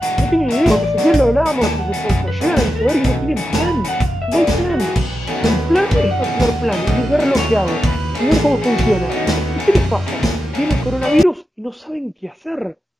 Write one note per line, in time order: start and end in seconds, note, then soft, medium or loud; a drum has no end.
0.00 0.28 E3 medium
0.00 0.28 G#3 medium
0.00 0.28 D4 medium
0.00 0.27 F#4 medium
0.00 0.49 F#5 medium
0.00 closed hi-hat medium
0.18 0.47 G#1 medium
0.18 kick loud
0.18 closed hi-hat medium
0.49 0.75 E3 medium
0.49 0.75 G#3 medium
0.49 0.75 D4 medium
0.49 0.75 F#4 medium
0.49 0.67 E5 medium
0.49 closed hi-hat medium
0.66 0.95 A1 medium
0.66 0.82 D5 medium
0.66 kick medium
0.66 snare loud
0.66 closed hi-hat medium
0.83 1.29 D5 medium
0.97 1.14 E3 medium
0.97 1.14 G#3 medium
0.97 1.12 B3 medium
0.97 1.12 C#4 medium
0.97 1.14 D4 medium
0.97 1.12 D#4 medium
0.97 1.14 F#4 medium
0.97 1.13 F#4 medium
0.97 1.13 A4 medium
0.97 snare soft
0.97 closed hi-hat medium
1.14 1.43 B1 medium
1.14 kick loud
1.14 closed hi-hat medium
1.45 1.72 B2 medium
1.45 1.71 D#3 medium
1.45 1.71 A3 medium
1.45 1.71 C#4 loud
1.45 closed hi-hat medium
1.61 1.91 D#2 medium
1.61 1.79 A5 medium
1.61 snare loud
1.61 closed hi-hat medium
1.79 2.24 F#5 medium
1.92 2.19 B2 medium
1.92 2.19 D#3 medium
1.92 2.19 A3 medium
1.92 2.18 C#4 medium
1.92 closed hi-hat medium
2.09 2.39 F#2 medium
2.09 kick loud
2.09 closed hi-hat medium
2.28 2.44 B4 medium
2.40 2.67 B2 medium
2.40 2.67 D#3 medium
2.40 2.67 A3 medium
2.40 2.55 B3 medium
2.40 2.55 C#4 medium
2.40 2.67 C#4 medium
2.40 2.55 D#4 medium
2.40 2.55 F#4 medium
2.40 2.55 A4 medium
2.40 closed hi-hat medium
2.44 2.58 A4 medium
2.56 2.86 D#2 medium
2.56 2.74 B4 medium
2.56 kick medium
2.56 snare loud
2.56 closed hi-hat medium
2.75 3.00 B4 medium
2.88 3.15 B2 medium
2.88 3.15 D#3 medium
2.88 3.14 A3 medium
2.88 3.14 C#4 medium
2.88 closed hi-hat medium
3.04 3.34 B1 medium
3.04 3.78 B3 medium
3.04 3.78 C#4 medium
3.04 3.78 D#4 medium
3.04 3.78 F#4 medium
3.04 3.79 A4 medium
3.04 kick loud
3.04 closed hi-hat medium
3.37 3.62 B2 medium
3.37 3.62 D#3 medium
3.37 3.62 A3 medium
3.37 3.62 C#4 medium
3.37 closed hi-hat medium
3.52 3.82 E1 medium
3.52 3.85 B5 loud
3.52 snare loud
3.52 closed hi-hat medium
3.84 4.01 B2 medium
3.84 4.01 D#3 medium
3.84 4.01 A3 medium
3.84 4.00 C#4 medium
3.84 4.05 F#5 medium
3.84 closed hi-hat medium
4.00 4.29 F#1 medium
4.00 kick loud
4.00 closed hi-hat medium
4.05 4.18 F5 medium
4.22 4.35 E5 medium
4.31 4.59 F#3 medium
4.31 4.93 A#3 medium
4.31 4.59 A#3 medium
4.31 4.93 C#4 medium
4.31 4.93 E4 medium
4.31 4.58 E4 medium
4.31 4.93 F#4 medium
4.31 4.58 G#4 medium
4.31 4.93 G#4 medium
4.31 closed hi-hat medium
4.37 4.50 D5 medium
4.47 4.77 E1 medium
4.47 kick medium
4.47 snare loud
4.47 closed hi-hat medium
4.54 4.67 A4 medium
4.70 4.93 F#4 medium
4.79 4.97 F#3 medium
4.79 4.97 A#3 medium
4.79 4.96 E4 medium
4.79 4.96 G#4 medium
4.79 snare soft
4.79 closed hi-hat medium
4.96 5.25 B1 medium
4.96 kick loud
4.96 crash medium
5.27 5.54 B2 medium
5.27 5.54 D#3 medium
5.27 5.53 A3 medium
5.27 5.89 A3 medium
5.27 5.89 B3 medium
5.27 5.53 C#4 loud
5.27 5.89 C#4 medium
5.27 5.89 D#4 medium
5.27 5.89 F#4 medium
5.27 ride medium
5.43 5.72 D#2 medium
5.43 snare loud
5.43 ride medium
5.48 5.92 B4 medium
5.75 6.02 B2 medium
5.75 6.02 D#3 medium
5.75 6.01 A3 medium
5.75 6.01 C#4 medium
5.75 ride medium
5.91 6.21 F#2 medium
5.91 kick loud
5.91 ride medium
5.96 6.09 D5 medium
6.11 6.71 F#5 medium
6.22 6.49 B2 medium
6.22 6.49 D#3 medium
6.22 6.49 A3 medium
6.22 6.38 A3 medium
6.22 6.38 B3 medium
6.22 6.48 C#4 medium
6.22 6.38 C#4 medium
6.22 6.39 D#4 medium
6.22 6.39 G#4 medium
6.22 ride medium
6.39 6.69 D#2 medium
6.39 kick medium
6.39 snare loud
6.39 ride medium
6.71 6.97 B2 medium
6.71 6.97 D#3 medium
6.71 6.97 A3 medium
6.71 6.97 C#4 medium
6.71 6.98 D#5 medium
6.71 snare soft
6.71 ride medium
6.87 7.17 B1 medium
6.87 7.61 A3 medium
6.87 7.62 B3 medium
6.87 7.62 C#4 medium
6.87 7.62 D#4 medium
6.87 7.62 F#4 medium
6.87 kick loud
6.87 ride medium
7.19 7.45 B2 medium
7.19 7.45 D#3 medium
7.19 7.45 A3 medium
7.19 7.45 C#4 medium
7.19 ride medium
7.35 7.65 D#2 medium
7.35 7.84 C#5 medium
7.35 snare loud
7.35 ride medium
7.67 7.93 B2 medium
7.67 7.93 D#3 medium
7.67 7.82 A3 medium
7.67 7.93 A3 medium
7.67 7.82 B3 medium
7.67 7.93 C#4 medium
7.67 7.82 C#4 medium
7.67 7.82 D#4 medium
7.67 7.82 A4 medium
7.67 ride medium
7.83 8.13 D#2 medium
7.83 8.16 B4 medium
7.83 kick loud
7.83 ride medium
8.15 8.41 B2 medium
8.15 8.41 D#3 medium
8.15 8.41 A3 medium
8.15 8.40 C#4 medium
8.15 ride medium
8.19 8.64 G#4 medium
8.31 8.60 A1 medium
8.31 kick medium
8.31 snare loud
8.31 ride medium
8.62 8.89 B2 medium
8.62 8.89 D#3 medium
8.62 8.88 A3 medium
8.62 8.88 C#4 medium
8.62 ride medium
8.68 8.81 F#4 medium
8.78 9.08 B1 medium
8.78 kick loud
8.78 ride medium
8.83 9.12 F#4 medium
9.10 9.36 B2 medium
9.10 9.36 D#3 medium
9.10 9.36 A3 medium
9.10 9.72 A3 medium
9.10 9.72 B3 medium
9.10 9.36 C#4 loud
9.10 9.72 C#4 medium
9.10 9.73 D#4 medium
9.10 9.73 F#4 medium
9.10 ride medium
9.17 9.29 D#4 medium
9.27 9.56 D#2 medium
9.27 snare loud
9.27 ride medium
9.31 9.60 B3 loud
9.58 9.85 B2 medium
9.58 9.85 D#3 medium
9.58 9.84 A3 medium
9.58 9.84 C#4 medium
9.58 ride medium
9.75 10.04 F#2 loud
9.75 kick loud
9.75 ride medium
10.07 10.33 B2 medium
10.07 10.33 D#3 medium
10.07 10.32 A3 medium
10.07 10.21 A3 medium
10.07 10.21 B3 medium
10.07 10.32 C#4 medium
10.07 10.21 C#4 medium
10.07 10.21 D#4 medium
10.07 10.21 G#4 medium
10.07 ride medium
10.22 10.52 D#2 medium
10.22 kick medium
10.22 snare loud
10.22 ride medium
10.54 10.80 B2 medium
10.54 10.80 D#3 medium
10.54 10.80 A3 medium
10.54 10.80 C#4 medium
10.54 ride medium
10.70 11.00 B1 loud
10.70 kick loud
10.70 ride medium
11.02 11.23 B2 medium
11.02 11.23 D#3 medium
11.02 11.23 A3 medium
11.02 11.23 C#4 medium
11.02 11.19 D5 loud
11.02 ride medium
11.18 11.23 D#2 medium
11.18 snare loud
11.18 ride medium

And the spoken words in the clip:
no tienen idea, porque siquiera lo hablábamos hace poco, llegan al poder y no tienen plan, no hay plan. El plan es no tener plan y es ver lo que hago y ver cómo funciona. ¿Y qué les pasa? Viene el coronavirus y no saben qué hacer.